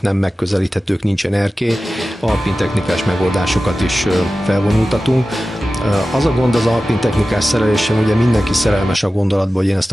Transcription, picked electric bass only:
0, 0, Header, 1, 2, 480
1, 0, Start_track
1, 0, Key_signature, 2, "major"
1, 0, Tempo, 605999
1, 1807, Time_signature, 4, 2, 24, 8
1, 7095, End_track
2, 0, Start_track
2, 0, Title_t, "Picked electric bass"
2, 0, Program_c, 0, 34
2, 1803, Note_on_c, 0, 26, 101
2, 2253, Note_off_c, 0, 26, 0
2, 2287, Note_on_c, 0, 38, 90
2, 2510, Note_off_c, 0, 38, 0
2, 2521, Note_on_c, 0, 26, 92
2, 2973, Note_off_c, 0, 26, 0
2, 3010, Note_on_c, 0, 28, 81
2, 3232, Note_off_c, 0, 28, 0
2, 3238, Note_on_c, 0, 31, 90
2, 3691, Note_off_c, 0, 31, 0
2, 3728, Note_on_c, 0, 35, 91
2, 3951, Note_off_c, 0, 35, 0
2, 3956, Note_on_c, 0, 33, 85
2, 4410, Note_off_c, 0, 33, 0
2, 4446, Note_on_c, 0, 26, 98
2, 4670, Note_off_c, 0, 26, 0
2, 4685, Note_on_c, 0, 28, 100
2, 5135, Note_off_c, 0, 28, 0
2, 5164, Note_on_c, 0, 26, 96
2, 5389, Note_off_c, 0, 26, 0
2, 5403, Note_on_c, 0, 28, 99
2, 5628, Note_off_c, 0, 28, 0
2, 5649, Note_on_c, 0, 26, 99
2, 6096, Note_off_c, 0, 26, 0
2, 6114, Note_on_c, 0, 38, 90
2, 6343, Note_off_c, 0, 38, 0
2, 6368, Note_on_c, 0, 26, 95
2, 6816, Note_off_c, 0, 26, 0
2, 6849, Note_on_c, 0, 28, 87
2, 7071, Note_off_c, 0, 28, 0
2, 7095, End_track
0, 0, End_of_file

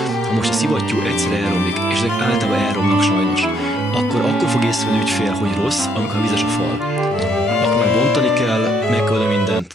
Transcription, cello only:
0, 0, Header, 1, 2, 480
1, 0, Start_track
1, 0, Tempo, 671892
1, 1017, Time_signature, 4, 2, 24, 8
1, 6855, End_track
2, 0, Start_track
2, 0, Title_t, "Cello"
2, 0, Program_c, 0, 42
2, 59, Note_on_c, 0, 46, 72
2, 296, Note_on_c, 0, 45, 75
2, 307, Note_off_c, 0, 46, 0
2, 536, Note_on_c, 0, 43, 73
2, 547, Note_off_c, 0, 45, 0
2, 775, Note_on_c, 0, 41, 76
2, 786, Note_off_c, 0, 43, 0
2, 1010, Note_off_c, 0, 41, 0
2, 1014, Note_on_c, 0, 41, 74
2, 1249, Note_off_c, 0, 41, 0
2, 1254, Note_on_c, 0, 43, 83
2, 1493, Note_on_c, 0, 45, 81
2, 1503, Note_off_c, 0, 43, 0
2, 1732, Note_on_c, 0, 43, 75
2, 1742, Note_off_c, 0, 45, 0
2, 1965, Note_on_c, 0, 44, 76
2, 1976, Note_off_c, 0, 43, 0
2, 2204, Note_on_c, 0, 42, 72
2, 2215, Note_off_c, 0, 44, 0
2, 2444, Note_on_c, 0, 40, 78
2, 2455, Note_off_c, 0, 42, 0
2, 2680, Note_off_c, 0, 40, 0
2, 2685, Note_on_c, 0, 44, 70
2, 2923, Note_off_c, 0, 44, 0
2, 2928, Note_on_c, 0, 45, 75
2, 3163, Note_off_c, 0, 45, 0
2, 3167, Note_on_c, 0, 46, 75
2, 3404, Note_off_c, 0, 46, 0
2, 3409, Note_on_c, 0, 45, 78
2, 3647, Note_off_c, 0, 45, 0
2, 3651, Note_on_c, 0, 43, 66
2, 3895, Note_on_c, 0, 41, 65
2, 3906, Note_off_c, 0, 43, 0
2, 4128, Note_off_c, 0, 41, 0
2, 4132, Note_on_c, 0, 43, 63
2, 4376, Note_on_c, 0, 45, 67
2, 4386, Note_off_c, 0, 43, 0
2, 4617, Note_on_c, 0, 46, 64
2, 4627, Note_off_c, 0, 45, 0
2, 4854, Note_off_c, 0, 46, 0
2, 4858, Note_on_c, 0, 50, 81
2, 5084, Note_off_c, 0, 50, 0
2, 5099, Note_on_c, 0, 43, 78
2, 5343, Note_on_c, 0, 45, 79
2, 5354, Note_off_c, 0, 43, 0
2, 5582, Note_on_c, 0, 46, 72
2, 5593, Note_off_c, 0, 45, 0
2, 5827, Note_on_c, 0, 47, 75
2, 5837, Note_off_c, 0, 46, 0
2, 6064, Note_on_c, 0, 45, 69
2, 6075, Note_off_c, 0, 47, 0
2, 6300, Note_off_c, 0, 45, 0
2, 6304, Note_on_c, 0, 44, 78
2, 6537, Note_off_c, 0, 44, 0
2, 6542, Note_on_c, 0, 44, 68
2, 6775, Note_off_c, 0, 44, 0
2, 6780, Note_on_c, 0, 45, 73
2, 6855, Note_off_c, 0, 45, 0
2, 6855, End_track
0, 0, End_of_file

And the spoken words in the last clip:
Ha most a szivattyú egyszer elromlik, és ezek általában elromnak sajnos, akkor akkor fog észrevenni ügyfél, hogy rossz, amikor a vizes a fal. No. akkor meg bontani kell, meg kell mindent.